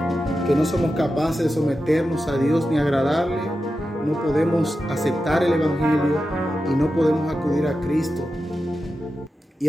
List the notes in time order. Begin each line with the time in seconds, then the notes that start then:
Already playing: F2 A#3 C#4 F4 A#4 F5
0.09 A#3 C#4 F4, snare
0.25 F2 A3 C4 C#4 A4, concert bass drum, snare
0.42 A3 C4 F4
0.59 A3 C4 C#4 F4
0.76 C2 C4, concert bass drum, snare
0.92 A3 A#3 C4 F4
1.10 A3 C4 F4
1.26 A#2 F3, concert bass drum
1.44 C#4 F4 A#4 F5
1.60 F#3 C#4 F4 A#4 F5, snare
1.77 F2 F3 F4, concert bass drum
1.94 C#4 F4 A#4 F5
2.10 A#3 C#4 F4 A#4 F5, snare
2.27 A#2 A#3 C#4, concert bass drum
2.44 C#4 F4 A#4 F5
2.61 C#4 F4 A#4 F5, snare
2.77 F2 A#3 C#4, concert bass drum
2.95 A#3 C#4 F4 A#4 F5
3.11 G#3 C#4 F4 A#4 F5, snare
3.28 G#2 A#3 F4, concert bass drum
3.45 G#3 D4 F4 A#4 F5
3.61 A#3 D4 F4 A#4 F5, snare
3.78 G#2 G#3 G#4, concert bass drum
3.94 D4 F4 A#4 F5
4.11 A#3 D4 F4 A#4 F5, snare
4.29 G#2 G#3, concert bass drum
4.45 F3 D4 F4 A#4 F5
4.62 D3 D4 F4 A#4 F5, snare
4.79 G#2 F3 A#4, concert bass drum
4.95 D4 F4 G#4 A#4 F5
5.11 D4 F4 A#4 F5, snare
5.29 F#2 A#3 F#4, concert bass drum
5.46 G#3 D#4 F#4 A#4 D#5
5.62 F#3 D#4 F#4 A#4 D#5, snare
5.80 F#2 A#3 D#4, concert bass drum
5.97 F#3 D#4 F#4 A#4 D#5
6.13 G#3 D#4 F#4 A#4 D#5, snare
6.30 F#2 F#3 D#4, concert bass drum
6.47 F3 D#4 F#4 A#4 D#5
6.63 D#3 D#4 F#4 A#4 D#5, snare
6.81 F#2 F#3, concert bass drum
6.96 A#3 D#4 F#4 A#4 D#5
7.13 D#3 D#4 F#4 A#4 D#5, snare
7.31 F2 F3 F4, concert bass drum
7.47 C#4 F4 A#4 F5
7.64 C#4 F4 A#4 F5, snare
7.82 F2, concert bass drum
7.98 C#4 F4 A#4 F5
8.15 C#4 F4 A#4 F5, snare
8.32 F2, concert bass drum, snare
8.49 C4 F4 A4 F5
8.66 C4 F4 A4 F5
8.82 C2, concert bass drum, snare
8.99 C4 F4 A4 F5
9.16 C4 F4 A4 F5